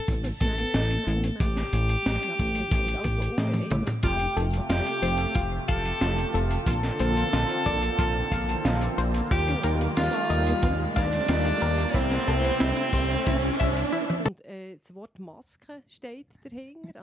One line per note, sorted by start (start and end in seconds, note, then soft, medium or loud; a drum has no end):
0.00 0.28 A4 loud
0.08 0.32 A1 medium
0.08 kick loud
0.08 closed hi-hat medium
0.24 closed hi-hat medium
0.40 0.65 A1 medium
0.40 1.27 A4 loud
0.40 kick loud
0.40 closed hi-hat medium
0.58 closed hi-hat soft
0.74 0.98 A1 medium
0.74 snare loud
0.74 closed hi-hat loud
0.91 closed hi-hat medium
1.07 1.31 A1 loud
1.07 closed hi-hat medium
1.24 closed hi-hat medium
1.40 1.64 A1 loud
1.40 3.91 G4 loud
1.40 kick loud
1.40 closed hi-hat loud
1.56 snare soft
1.56 closed hi-hat medium
1.73 1.97 A1 loud
1.73 closed hi-hat medium
1.89 closed hi-hat medium
2.06 2.18 A1 medium
2.06 snare loud
2.06 closed hi-hat loud
2.23 closed hi-hat medium
2.39 2.63 A1 loud
2.39 kick medium
2.39 closed hi-hat medium
2.55 closed hi-hat soft
2.71 2.95 A1 medium
2.71 kick loud
2.71 closed hi-hat loud
2.88 closed hi-hat medium
3.04 3.29 A1 medium
3.04 kick medium
3.04 closed hi-hat medium
3.22 closed hi-hat medium
3.38 3.61 A2 medium
3.38 snare loud
3.38 closed hi-hat loud
3.38 high tom medium
3.54 closed hi-hat medium
3.54 high tom medium
3.70 3.83 A1 medium
3.70 closed hi-hat medium
3.70 mid tom medium
3.87 closed hi-hat medium
3.87 mid tom medium
4.03 4.27 F1 loud
4.03 6.65 C3 medium
4.03 6.65 A3 medium
4.03 4.29 F4 medium
4.03 9.27 F4 medium
4.03 4.38 G4 loud
4.03 6.65 G4 medium
4.03 4.38 G5 loud
4.03 kick loud
4.03 closed hi-hat loud
4.03 riser medium
4.19 closed hi-hat medium
4.37 4.60 F1 loud
4.37 4.68 A4 medium
4.37 closed hi-hat medium
4.53 closed hi-hat medium
4.69 4.81 F1 medium
4.69 4.85 F4 medium
4.69 5.55 G4 loud
4.69 5.55 G5 loud
4.69 snare loud
4.69 closed hi-hat loud
4.86 closed hi-hat medium
5.02 5.26 F1 loud
5.02 5.27 C5 medium
5.02 closed hi-hat medium
5.17 closed hi-hat medium
5.35 5.59 F1 medium
5.35 5.60 F4 medium
5.35 kick loud
5.35 closed hi-hat loud
5.68 5.92 F1 medium
5.68 6.54 A4 loud
5.68 6.00 F5 loud
5.68 6.54 A5 loud
5.68 kick loud
5.68 closed hi-hat medium
5.85 closed hi-hat medium
6.01 6.25 F1 medium
6.01 6.16 F4 medium
6.01 snare loud
6.01 closed hi-hat loud
6.18 closed hi-hat medium
6.34 6.58 F1 loud
6.34 6.59 A4 medium
6.34 closed hi-hat medium
6.51 closed hi-hat medium
6.67 6.91 A#1 loud
6.67 9.28 D3 medium
6.67 11.91 A#3 medium
6.67 9.28 C4 medium
6.67 6.92 F4 medium
6.67 9.18 A4 loud
6.67 9.18 A5 loud
6.67 kick loud
6.67 closed hi-hat loud
6.83 snare soft
6.83 closed hi-hat medium
7.00 7.24 A#1 loud
7.00 7.32 C5 medium
7.00 closed hi-hat medium
7.17 closed hi-hat medium
7.33 7.45 A#1 medium
7.33 7.48 F4 medium
7.33 snare loud
7.33 closed hi-hat loud
7.49 closed hi-hat medium
7.66 7.90 A#1 loud
7.66 7.91 D5 medium
7.66 kick medium
7.66 closed hi-hat medium
7.82 closed hi-hat medium
7.99 8.23 A#1 loud
7.99 8.24 F4 medium
7.99 kick loud
7.99 closed hi-hat loud
8.32 8.56 A#1 medium
8.32 8.63 F5 loud
8.32 kick medium
8.32 closed hi-hat medium
8.49 closed hi-hat medium
8.65 8.89 A#1 medium
8.65 8.80 F4 medium
8.65 snare loud
8.65 closed hi-hat loud
8.81 closed hi-hat medium
8.98 9.22 A#1 loud
8.98 9.23 C5 medium
8.98 closed hi-hat medium
9.14 closed hi-hat medium
9.31 9.55 D#2 loud
9.31 11.92 D#3 medium
9.31 13.89 G3 medium
9.31 9.56 F4 medium
9.31 11.92 F4 medium
9.31 9.66 G4 loud
9.31 9.66 G5 loud
9.31 kick loud
9.31 closed hi-hat loud
9.48 closed hi-hat medium
9.63 9.88 D#2 loud
9.63 9.95 A#4 medium
9.63 closed hi-hat medium
9.81 closed hi-hat medium
9.97 10.09 D#2 medium
9.97 10.12 F4 medium
9.97 10.83 F4 loud
9.97 10.83 F5 loud
9.97 snare loud
9.97 closed hi-hat loud
10.13 closed hi-hat medium
10.30 10.54 D#2 loud
10.30 10.55 D#5 medium
10.30 closed hi-hat medium
10.47 closed hi-hat medium
10.63 10.87 D#2 medium
10.63 10.88 F4 medium
10.63 kick loud
10.63 closed hi-hat medium
10.96 11.20 D#2 medium
10.96 11.96 D4 loud
10.96 11.97 D5 loud
10.96 11.27 F5 loud
10.96 kick loud
10.96 closed hi-hat medium
11.13 closed hi-hat medium
11.28 11.53 D#2 medium
11.28 11.44 F4 medium
11.28 snare loud
11.28 closed hi-hat loud
11.45 closed hi-hat medium
11.62 11.86 D#2 loud
11.62 11.87 A#4 medium
11.62 closed hi-hat medium
11.78 closed hi-hat medium
11.94 12.18 C2 loud
11.94 13.91 C3 medium
11.94 13.91 A3 medium
11.94 13.93 C4 loud
11.94 12.20 E4 medium
11.94 13.91 E4 medium
11.94 13.93 C5 loud
11.94 kick loud
11.94 closed hi-hat loud
12.11 snare soft
12.11 closed hi-hat soft
12.28 12.52 C2 loud
12.28 12.59 A4 medium
12.28 closed hi-hat medium
12.45 closed hi-hat medium
12.60 12.73 C2 medium
12.60 12.76 E4 medium
12.60 snare loud
12.60 closed hi-hat loud
12.77 closed hi-hat medium
12.93 13.17 C2 loud
12.93 13.19 C5 medium
12.93 kick medium
12.93 closed hi-hat medium
13.11 closed hi-hat medium
13.27 13.50 C2 medium
13.27 13.52 E4 medium
13.27 kick loud
13.27 closed hi-hat loud
13.60 13.84 C2 medium
13.60 13.91 E5 loud
13.60 kick medium
13.60 closed hi-hat medium
13.77 closed hi-hat medium
13.93 14.08 E4 medium
14.10 high tom medium